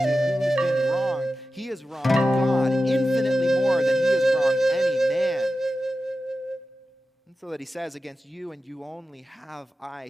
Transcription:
Already playing: C3
0.04 D5
0.40 D5
0.56 C5, high woodblock
2.04 C3
2.09 G3
2.14 C4 C5, high woodblock

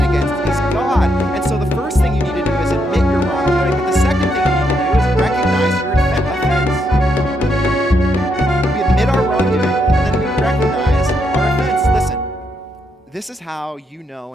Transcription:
Already playing: C#2 F5
0.00 F4
0.11 davul high
0.18 C#3 F3 G#3 C#4 D4 D5, davul high
0.35 davul high
0.45 G#1 C#4 C#5, davul high
0.69 C#3 F3 G#3 C#4 B4, davul high
0.76 B3
0.85 davul high
0.90 D4 D5
0.95 F#2 C#5, davul low
1.00 C#4
1.09 davul high
1.20 C#3 F#3 A3 C#4, davul high
1.35 davul high
1.45 C#2, davul high
1.71 C#3 F#3 A3 C#4, davul high
1.85 davul high
1.95 C#2 F4 F5, davul low
2.08 davul high
2.19 C#3 F3 G#3 C#4 D5, davul high
2.24 D4
2.34 davul high
2.45 G#1 C#4 C#5, davul high
2.71 C#3 F3 G#3 A3 C#4 A4, davul high
2.85 B3 C#4 B4, davul high
2.90 B4 C#5
2.95 F#2, davul low
2.99 C#5
3.12 davul high
3.18 C#3 F#3 D4
3.22 A3 C#4 D5, davul high
3.33 C#4 C#5
3.44 C#2 F4 F5, davul high
3.62 davul high
3.69 C#3 F#3 A3 C#4 F#4 F#5, davul high
3.87 davul high
3.94 F#2 C#5, davul low
3.99 C#4
4.12 D5, davul high
4.17 F#3 A3 D4 F#4
4.21 C#4, davul high
4.29 F#5
4.34 F#4
4.45 C#2 F5, davul high
4.49 F4
4.61 D5
4.68 F#3 D4, davul high
4.72 A3 C#4 F#4
4.77 C#5
4.84 C#4
4.93 B1, davul low
4.97 B3 B4
5.08 davul high
5.15 A3 A4
5.19 F#3 B3 D4 F#4, davul high
5.30 B4
5.34 B3
5.43 F#2 B4, davul high
5.48 B3
5.68 F#3 B3 D4 F#4
5.94 F#1 C#5, davul low
5.99 C#4
6.08 davul high
6.13 D4 C#5 D5
6.17 F#3 A3 C#4, davul high
6.22 F#4 D5
6.26 D4
6.32 F#4 F#5
6.43 C#2, davul high
6.47 F4 F5
6.65 F#3 A3 C#4 D4 D5, davul high
6.69 F#4
6.88 B3 B4
6.92 C#2, davul low
7.00 C#4 C#5
7.06 davul high
7.17 F3 G#3 C#4 F4, davul high
7.24 C#4 C#5
7.30 davul high
7.39 G#1 B3 B4, davul high
7.48 C#4 C#5
7.54 davul high
7.65 F3 G#3 C#4 F4, davul high
7.80 davul high
7.90 F#2, davul low
7.99 C#4 C#5
8.04 davul high
8.14 F#3 A3 C#4 D4 F#4 D5, davul high
8.29 F#4
8.33 F#5
8.39 C#2, davul high
8.45 F4 F5
8.63 F#3 A3 C#4 D4 D5, davul high
8.68 F#4
8.80 C#4 C#5
8.88 B1, davul low
8.96 B3 B4
9.02 davul high
9.11 F#3 A3 B3 D4 A4, davul high
9.15 F#4
9.27 B3
9.31 B4
9.39 F#2 B3, davul high
9.44 A3 B4
9.49 A4
9.55 B3 B4
9.62 F#3 B3 D4 F#4, davul high
9.88 F#1, davul low
9.92 C#4 C#5
10.02 davul high
10.09 A3 A4
10.13 F#3 A3 C#4 F#4, davul high
10.23 B3 B4
10.37 C#2 C#4, davul high
10.42 C#5
10.58 A3 A4, davul high
10.63 F#3 A3 C#4 F#4
10.75 B3 B4
10.86 F#1 C#4, davul low
10.92 C#5
11.00 davul high
11.05 D4 D5
11.09 F#3 A3 C#4 F#4, davul high
11.20 C#4 C#5
11.25 davul high
11.34 C#2 F4 F5, davul high
11.49 davul high
11.57 F#3 A3 C#4 F#4 F#5, davul high
11.73 davul high
11.82 F#1 F#3 A#3 C#4 F#4 F#5, davul low

